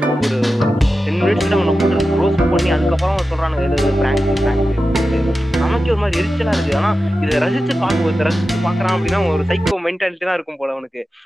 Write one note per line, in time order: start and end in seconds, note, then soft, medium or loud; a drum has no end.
0.00 0.20 D3 medium
0.00 0.20 B3 medium
0.00 0.20 C4 medium
0.00 0.20 E4 medium
0.00 0.20 F#4 medium
0.00 0.20 A4 medium
0.00 0.14 D5 loud
0.20 0.78 A2 medium
0.20 snare soft
0.20 hi-hat pedal medium
0.42 snare medium
0.60 0.78 G2 medium
0.60 0.79 B3 medium
0.60 0.79 D4 medium
0.60 0.79 E4 medium
0.60 0.79 F4 medium
0.60 0.79 A4 medium
0.60 mid tom medium
0.80 1.38 G2 medium
0.80 kick medium
0.80 crash medium
1.20 1.40 F3 medium
1.20 1.40 B3 medium
1.20 1.40 D4 medium
1.20 1.40 F4 medium
1.40 1.97 F2 medium
1.40 2.35 G3 medium
1.40 2.35 D4 medium
1.40 2.35 E4 medium
1.40 2.35 G4 medium
1.40 kick soft
1.40 hi-hat pedal medium
1.40 ride medium
1.80 1.97 F3 medium
1.80 1.97 B3 medium
1.80 1.98 E4 medium
1.80 ride soft
1.99 2.56 E2 medium
1.99 kick soft
1.99 ride medium
2.38 2.56 F3 medium
2.38 2.94 F3 medium
2.38 2.56 B3 medium
2.38 2.95 B3 medium
2.38 2.94 D4 medium
2.38 2.57 E4 medium
2.38 2.94 F4 medium
2.38 kick soft
2.58 3.15 D2 medium
2.58 kick soft
2.58 hi-hat pedal medium
2.58 ride medium
2.99 ride soft
3.17 3.74 C2 medium
3.17 kick soft
3.17 ride medium
3.57 3.76 F3 medium
3.57 3.76 F4 medium
3.76 4.34 G1 medium
3.76 4.72 G3 medium
3.76 4.72 D4 medium
3.76 4.72 E4 medium
3.76 4.72 G4 medium
3.76 kick soft
3.76 hi-hat pedal medium
3.76 ride medium
4.17 ride soft
4.35 4.93 A1 medium
4.35 kick soft
4.35 ride medium
4.77 5.31 E3 medium
4.77 5.31 A#3 medium
4.77 5.31 C4 medium
4.77 5.31 E4 medium
4.94 5.52 C2 medium
4.94 5.53 A#3 medium
4.94 5.53 E4 medium
4.94 5.54 A4 medium
4.94 kick soft
4.94 hi-hat pedal medium
4.94 ride medium
5.35 ride soft
5.53 6.11 D2 medium
5.53 5.89 F3 medium
5.53 5.89 B3 medium
5.53 5.89 E4 medium
5.53 kick soft
5.53 ride medium
6.12 6.70 E2 medium
6.12 6.52 D4 medium
6.12 kick soft
6.12 hi-hat pedal medium
6.12 ride medium
6.52 7.08 E4 medium
6.52 snare medium
6.52 ride soft
6.71 7.29 G2 medium
6.71 kick soft
6.71 ride medium
7.13 7.31 F4 medium
7.30 7.88 B2 medium
7.30 7.69 G4 medium
7.30 kick soft
7.30 hi-hat pedal medium
7.30 ride medium
7.69 7.89 E4 medium
7.69 ride soft
7.89 8.47 G2 medium
7.89 8.80 F3 medium
7.89 8.81 B3 medium
7.89 8.81 E4 medium
7.89 kick soft
7.89 ride medium
8.29 snare soft
8.48 9.06 A2 medium
8.48 8.88 F4 medium
8.48 kick soft
8.48 hi-hat pedal medium
8.48 ride medium
8.88 9.44 G4 medium
8.88 ride soft
9.07 9.65 F2 medium
9.07 kick soft
9.07 ride medium
9.49 9.67 A4 medium
9.66 9.72 E2 medium
9.66 9.72 F3 medium
9.66 9.72 B3 medium
9.66 9.72 E4 medium
9.66 kick soft
9.66 hi-hat pedal medium
9.66 ride medium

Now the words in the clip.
ஒரு ஒரு டென் மினிட்ஸ் கிட்ட அவனை போட்டு ரோஸ்ட் பண்ணி அதுக்கப்புறம் அவன் சொல்றானுங்க இது பிராங்க் பிராங்க் அப்படின்ட்டு. நமக்கே ஒரு மாதிரி எரிச்சலா இருக்கு. ஆனா இதை ரசிச்சு ஆமா. பாக்க ஒருத்தர் ரசிச்சு பாக்குறான் அப்படின்னா ஒரு சைக்கோ மென்டாலிட்டி தான் இருக்கும் போல அவனுக்கு.